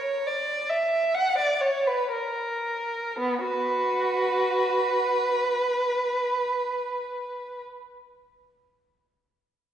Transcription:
0.00 0.26 C#5 medium
0.27 0.70 D5 medium
0.69 1.14 E5 medium
1.15 1.37 F#5 medium
1.38 1.61 D5 medium
1.61 1.85 C#5 medium
1.87 2.11 B4 medium
2.13 3.16 A#4 medium
3.19 3.42 B3 medium
3.42 5.47 F#4 medium
3.42 7.61 B4 medium

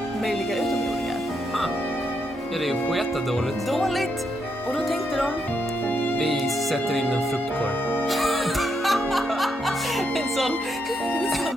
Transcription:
0.00 3.41 A#2 soft
0.00 0.54 A#3 soft
0.00 0.54 C#4 soft
0.00 0.55 F4 soft
0.00 0.25 G#4 medium
0.00 0.24 G5 medium
0.23 1.31 F4 medium
0.23 1.30 F5 medium
0.57 1.25 A#3 soft
0.57 1.25 C#4 soft
0.57 1.26 F4 soft
1.29 1.64 F2 soft
1.29 2.35 G4 medium
1.29 2.36 D#5 medium
1.65 2.65 A#3 soft
1.65 2.65 C#4 soft
1.65 2.65 F4 soft
2.33 3.38 F4 medium
2.33 3.39 C#5 medium
2.68 3.34 A#3 soft
2.68 3.34 C#4 soft
2.68 3.34 F4 soft
3.37 3.71 A2 soft
3.37 3.73 D#4 medium
3.37 4.42 C5 medium
3.71 4.74 C4 soft
3.71 4.74 D#4 soft
3.71 4.08 F4 medium
3.71 4.74 F4 soft
4.07 4.44 A4 medium
4.42 4.79 G4 medium
4.42 5.48 D#5 medium
4.78 5.44 C4 soft
4.78 5.44 D#4 soft
4.78 5.14 F4 soft
4.78 5.44 F4 soft
5.13 5.48 G4 medium
5.47 5.81 A#2 soft
5.47 6.51 F4 medium
5.47 7.50 F5 medium
5.82 6.79 G#3 soft
5.82 6.79 C#4 soft
5.82 6.80 F4 soft
6.50 7.49 G#4 medium
6.84 7.47 G#3 soft
6.84 7.48 C#4 soft
6.84 7.48 F4 soft
7.50 7.84 C#2 medium
7.50 8.55 A#4 medium
7.50 8.58 D#5 medium
7.85 8.86 A#3 soft
7.85 8.86 C#4 soft
7.85 8.87 F4 soft
8.54 8.90 F4 medium
8.54 9.62 C#5 medium
8.88 9.55 A#3 soft
8.88 9.55 C#4 soft
8.88 9.56 F4 soft
8.88 9.25 G#4 medium
9.23 10.65 A#4 medium
9.59 9.93 C#2 soft
9.59 9.96 C#6 medium
9.93 10.96 A#3 soft
9.93 10.96 C#4 soft
9.93 10.97 F4 soft
9.93 10.67 C6 medium
10.64 11.01 G4 medium
10.64 11.52 A#5 medium
10.99 11.52 A#3 soft
10.99 11.52 C#4 soft
10.99 11.35 F4 soft
10.99 11.52 F4 soft
11.35 11.52 G4 medium

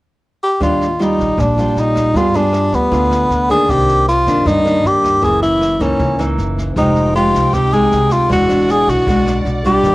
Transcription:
0.43 0.60 G4 medium
0.60 1.14 D#2 medium
0.60 1.36 D#3 medium
0.60 0.85 G3 medium
0.60 0.86 D4 soft
0.60 0.86 F4 medium
0.60 1.04 F4 medium
0.60 kick medium
0.60 cross-stick medium
0.60 snare soft
0.81 snare soft
0.99 1.54 G3 soft
0.99 1.42 D#4 medium
0.99 1.54 F4 medium
0.99 snare soft
1.19 1.36 A#1 medium
1.19 kick soft
1.19 snare soft
1.38 1.73 A#1 medium
1.38 2.13 A#2 medium
1.38 1.81 D4 medium
1.38 kick medium
1.38 cross-stick medium
1.38 snare soft
1.58 2.13 G3 medium
1.58 2.14 F4 medium
1.58 snare soft
1.76 2.12 A#1 medium
1.76 2.18 D#4 medium
1.76 snare soft
1.95 kick soft
1.95 cross-stick medium
1.95 snare soft
2.14 2.68 G2 medium
2.14 2.90 G3 medium
2.14 2.26 B3 medium
2.14 2.26 F4 soft
2.14 2.38 F4 medium
2.14 2.27 G#4 medium
2.14 kick medium
2.14 snare soft
2.34 2.89 B3 medium
2.34 2.76 D4 medium
2.34 2.89 F4 medium
2.34 2.89 G#4 medium
2.34 snare soft
2.53 cross-stick medium
2.53 snare soft
2.72 2.90 D2 medium
2.72 3.50 B3 medium
2.72 kick soft
2.72 snare soft
2.91 3.27 D2 medium
2.91 3.66 D3 medium
2.91 3.30 B3 soft
2.91 3.30 F4 medium
2.91 3.30 G#4 medium
2.91 kick medium
2.91 snare soft
3.11 cross-stick medium
3.11 snare soft
3.29 3.65 D2 medium
3.29 snare soft
3.49 4.04 D#3 medium
3.49 4.04 A#3 medium
3.49 4.04 D4 medium
3.49 3.72 G#4 medium
3.49 kick soft
3.49 snare soft
3.69 4.22 C2 medium
3.69 4.44 C3 medium
3.69 4.08 G4 medium
3.69 kick medium
3.69 cross-stick medium
3.69 snare soft
3.88 snare soft
4.08 4.49 F4 medium
4.08 snare soft
4.26 4.44 G2 medium
4.26 4.62 D#3 medium
4.26 4.62 A#3 medium
4.26 4.62 D4 medium
4.26 kick soft
4.26 snare soft
4.46 4.81 G2 loud
4.46 5.21 G2 medium
4.46 4.88 D#4 medium
4.46 kick medium
4.46 cross-stick medium
4.46 snare soft
4.65 5.19 D#3 medium
4.65 5.20 A#3 medium
4.65 5.20 D4 medium
4.65 snare soft
4.84 5.20 G2 medium
4.84 5.26 G4 medium
4.84 snare soft
5.04 kick soft
5.04 cross-stick medium
5.04 snare soft
5.21 5.76 F#1 medium
5.21 5.97 F#2 medium
5.21 5.77 E3 soft
5.21 5.77 A#3 medium
5.21 5.42 G#4 medium
5.21 kick medium
5.21 snare soft
5.42 5.84 E4 medium
5.42 snare soft
5.61 cross-stick medium
5.61 snare soft
5.80 5.98 C#2 medium
5.80 6.16 E3 medium
5.80 6.16 A#3 medium
5.80 6.31 C#4 medium
5.80 6.16 D#4 medium
5.80 kick soft
5.80 snare soft
5.99 6.35 C#2 loud
5.99 6.75 C#3 soft
5.99 kick medium
5.99 snare soft
6.19 6.73 E3 medium
6.19 6.73 A#3 medium
6.19 6.73 D#4 medium
6.19 cross-stick medium
6.19 snare soft
6.38 6.74 F#1 medium
6.38 snare soft
6.57 kick soft
6.57 snare soft
6.74 7.30 F1 medium
6.74 7.51 F3 soft
6.74 7.12 G#3 medium
6.74 8.28 D#4 medium
6.74 7.12 D#4 medium
6.74 7.13 D#4 medium
6.74 7.12 G4 medium
6.74 8.28 G5 medium
6.74 kick medium
6.74 cross-stick medium
6.74 snare soft
6.95 snare soft
7.14 7.69 G#3 soft
7.14 7.69 D#4 soft
7.14 7.56 F4 loud
7.14 7.70 G4 medium
7.14 snare soft
7.34 7.52 C2 medium
7.34 kick soft
7.34 snare soft
7.53 7.89 C2 medium
7.53 8.28 C3 medium
7.53 7.75 G4 medium
7.53 kick medium
7.53 cross-stick medium
7.53 snare soft
7.72 8.28 G#3 medium
7.72 8.29 D#4 medium
7.72 8.14 G#4 loud
7.72 snare soft
7.91 8.28 C2 medium
7.91 snare soft
8.10 8.31 F4 medium
8.10 kick soft
8.10 cross-stick soft
8.10 snare soft
8.29 8.83 E1 medium
8.29 9.05 E3 soft
8.29 8.46 G#3 medium
8.29 8.46 D4 medium
8.29 8.46 F#4 medium
8.29 8.73 F#4 medium
8.29 9.94 D5 medium
8.29 9.82 F#5 medium
8.29 kick medium
8.29 snare soft
8.49 9.04 G#3 medium
8.49 9.04 D4 medium
8.49 9.04 F#4 medium
8.49 snare soft
8.68 8.92 G#4 loud
8.68 cross-stick medium
8.68 snare soft
8.87 9.05 B1 medium
8.87 9.47 F#4 medium
8.87 kick soft
8.87 snare soft
9.07 9.43 B1 medium
9.07 9.82 B2 medium
9.07 9.62 G#3 soft
9.07 9.62 D4 medium
9.07 9.62 F#4 medium
9.07 kick medium
9.07 snare soft
9.26 cross-stick medium
9.26 snare soft
9.45 9.81 B1 medium
9.45 snare soft
9.64 9.94 G3 medium
9.64 9.94 D4 medium
9.64 9.94 F4 medium
9.64 9.94 G4 loud
9.64 kick soft
9.64 snare soft
9.83 9.94 D#2 medium
9.83 9.94 D#3 medium
9.83 9.94 G4 medium
9.83 9.94 F5 medium
9.83 kick medium
9.83 cross-stick medium
9.83 snare soft

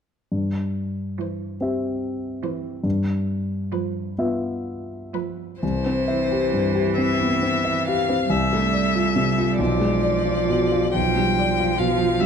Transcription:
0.32 1.57 G2 soft
1.18 1.50 E3 soft
1.18 1.51 C5 soft
1.61 2.81 C4 soft
1.61 2.81 G4 soft
1.61 2.82 E5 soft
2.43 2.74 E3 soft
2.43 2.74 C5 soft
2.84 4.14 G2 soft
3.72 4.06 F3 soft
3.72 4.06 B4 soft
4.18 5.58 B3 soft
4.18 5.58 F4 soft
4.18 5.58 E5 soft
5.14 5.50 F3 soft
5.14 5.50 B4 soft
5.61 8.27 C2 soft
5.61 8.27 E3 soft
5.61 6.94 C5 soft
5.86 6.22 C4 soft
6.08 6.44 E5 soft
6.32 6.68 G4 soft
6.54 6.90 G2 soft
6.75 7.11 G4 soft
6.98 7.34 C4 soft
6.98 7.86 E5 soft
7.21 7.43 B3 soft
7.43 7.78 C4 soft
7.65 8.00 E5 soft
7.87 8.23 G4 soft
7.87 8.31 F5 soft
8.09 8.31 C4 soft
8.30 9.55 C2 soft
8.30 9.61 G3 soft
8.30 9.58 E5 soft
8.53 8.87 A3 soft
8.73 9.08 D5 soft
8.95 9.29 F4 soft
9.16 9.50 C3 soft
9.38 9.60 F4 soft
9.58 10.91 B1 soft
9.58 10.94 F3 soft
9.58 10.92 D5 soft
9.80 10.16 G#3 soft
10.03 10.40 D5 soft
10.25 10.63 F4 soft
10.50 10.86 B2 soft
10.72 10.95 F4 soft
10.94 12.26 B1 soft
10.94 12.22 F3 soft
10.94 11.80 G5 soft
11.16 11.51 G3 soft
11.39 11.72 D5 soft
11.60 11.93 F4 soft
11.78 12.13 B2 soft
11.78 12.22 F5 soft
12.01 12.26 F4 soft
12.21 12.26 G3 soft
12.21 12.26 E5 soft

